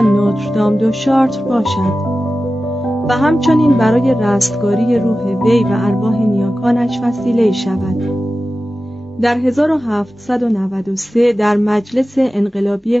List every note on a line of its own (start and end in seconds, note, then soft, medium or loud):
0.00 1.63 C3 soft
0.00 0.16 C6 medium
0.04 0.36 G3 soft
0.04 0.36 D5 soft
0.26 0.57 D4 soft
0.26 0.45 E5 soft
0.46 0.77 D5 soft
0.65 0.97 C5 soft
0.87 1.18 D5 soft
1.07 1.38 D4 soft
1.07 1.38 E5 soft
1.27 1.58 G3 soft
1.27 1.58 D5 soft
1.46 1.65 D4 soft
1.46 1.66 C5 soft
1.65 3.42 G2 soft
1.65 1.97 B5 medium
1.85 2.17 D3 soft
1.85 2.17 D5 soft
2.05 2.37 B3 soft
2.05 2.24 E5 soft
2.25 2.56 D5 soft
2.44 2.76 B4 soft
2.63 2.96 D5 soft
2.84 3.16 B3 soft
2.84 3.16 G5 soft
3.03 3.37 D3 soft
3.03 3.36 D5 soft
3.25 3.46 B3 soft
3.25 3.45 B4 soft
3.45 5.38 B2 soft
3.45 3.79 B5 medium
3.65 3.99 F#3 soft
3.65 3.99 D5 soft
3.87 4.21 B3 soft
3.87 4.08 E5 soft
4.08 4.43 D5 soft
4.29 4.64 B4 soft
4.50 4.86 D5 soft
4.72 5.09 B3 soft
4.72 5.09 F#5 soft
4.95 5.32 F#3 soft
4.95 5.32 D5 soft
5.18 5.41 B3 soft
5.18 5.41 B4 soft
5.41 7.70 B2 soft
5.41 5.79 B5 soft
5.64 6.03 G3 soft
5.64 6.03 E5 soft
5.90 6.28 B3 soft
5.90 6.13 F#5 soft
6.12 6.53 E5 soft
6.38 6.79 B4 soft
6.62 7.06 E5 soft
6.89 7.34 B3 soft
6.89 7.34 G5 soft
7.18 7.63 G3 soft
7.18 7.63 E5 soft
7.45 7.74 B3 soft
7.45 7.74 B4 soft
7.75 11.12 G2 soft
7.82 11.19 D3 soft
7.89 11.26 B3 soft
7.95 11.32 D4 soft
8.01 11.38 G4 soft
8.08 11.45 B4 soft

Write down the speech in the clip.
نوتردام دو شارتر باشد. و همچنین برای رستگاری روح وی و ارواح نیاکانش وسیله شود. در 1793 در مجلس انقلابی